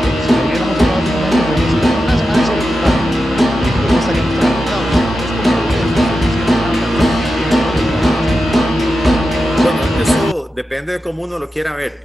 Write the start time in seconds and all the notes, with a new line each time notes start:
0.03 D#3 A#3 D#4, kick, ride
0.28 D#3 A#3 D#4, snare, ride
0.54 D#3 A#3 D#4, ride
0.79 D#3 A#3 D#4, kick, snare, ride
1.05 D#3 A#3 D#4, ride
1.30 D#3 A#3 D#4, snare, ride
1.57 D#3 A#3 D#4, kick, ride
1.70 kick
1.82 D#3 A#3 D#4, kick, snare, ride
2.07 D#3 A#3 D#4, kick, ride
2.34 D#3 A#3 D#4, snare, ride
2.59 D#3 A#3 D#4, ride
2.84 C3 G3 C4, kick, snare, ride
3.09 C3 G3 C4, ride
3.37 C3 G3 C4, snare, ride
3.62 C3 G3 C4, kick, ride
3.75 kick
3.88 C3 G3 C4, kick, snare, ride
4.14 C3 G3 C4, kick, ride
4.40 C3 G3 C4, snare, ride
4.64 C3 G3 C4, ride
4.89 A#2 F3 A#3, kick, ride
4.94 snare
5.16 A#2 F3 A#3, ride
5.42 A#2 F3 A#3, snare, ride
5.67 A#2 F3 A#3, kick, ride
5.83 kick
5.94 A#2 F3 A#3, kick, snare, ride
6.20 A#2 F3 A#3, kick, ride
6.45 A#2 F3 A#3, snare, ride
6.72 A#2 F3 A#3, ride
6.96 D#3 A#3 D#4, kick
7.00 snare, crash
7.21 D#3 A#3 D#4, ride
7.48 D#3 A#3 D#4, snare, ride
7.72 D#3 A#3 D#4, kick
7.77 ride
7.89 kick
8.00 D#3 A#3 D#4, kick, snare, ride
8.27 D#3 A#3 D#4, kick, ride
8.52 D#3 A#3 D#4, snare, ride
8.78 D#3 A#3 D#4, ride
9.04 D#3 A#3 D#4, kick, snare, ride
9.29 D#3 A#3 D#4, ride
9.54 D#3 A#3 D#4, snare, ride
9.80 D#3 A#3 D#4, kick, ride
9.95 kick
10.05 D#3 A#3 D#4, kick, snare, ride